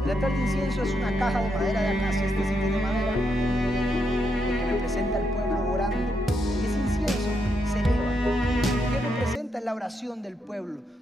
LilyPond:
<<
  \new Staff \with { instrumentName = "Ambient pad" } { \time 4/4 \key gis \minor \tempo 4 = 77 <g' d'' a''>1 | <fis' e'' gis''>1 | <gis' dis'' b''>1 | }
  \new Staff \with { instrumentName = "Felt piano" } { \time 4/4 \key gis \minor <a d' g'>4 <a d' g'>4 <a d' g'>4 <a d' g'>4 | <gis e' fis'>4 <gis e' fis'>4 <gis e' gis'>4 <gis e' fis'>4 | <b dis' gis'>4 <b dis' gis'>4 <b dis' gis'>8 <b dis' gis'>8 <b, dis' gis'>4 | }
  \new Staff \with { instrumentName = "Felt piano" } { \clef bass \time 4/4 \key gis \minor <d g>4. r2 r8 | b,4. r2 r8 | <gis, dis>4. r2 r8 | }
  \new Staff \with { instrumentName = "Cello" } { \clef bass \time 4/4 \key gis \minor g4 g4 g4 g8 a8 | b2. r8 b8 | gis4 gis4 b4. ais8 | }
  \new Staff \with { instrumentName = "Sub bass" } { \clef bass \time 4/4 \key gis \minor g,,8. fis,,4.~ fis,,16 g,,4. | e,,8. dis,,4.~ dis,,16 e,,4. | gis,,8. gis,,2~ gis,,8. r8 | }
  \new DrumStaff \with { instrumentName = "Drums" } \drummode { \time 4/4 r4 r4 r4 r4 | r4 r4 r4 r4 | <cymc bd tomfh>8. tomfh16 sn8 tomfh8 <bd tomfh>8. tomfh16 sn8. tomfh16 | }
>>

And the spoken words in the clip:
El altar de incienso es una caja de madera de acacia, esta sí tiene madera, porque representa al pueblo orando, y ese incienso se eleva. ¿Qué representa la oración del pueblo?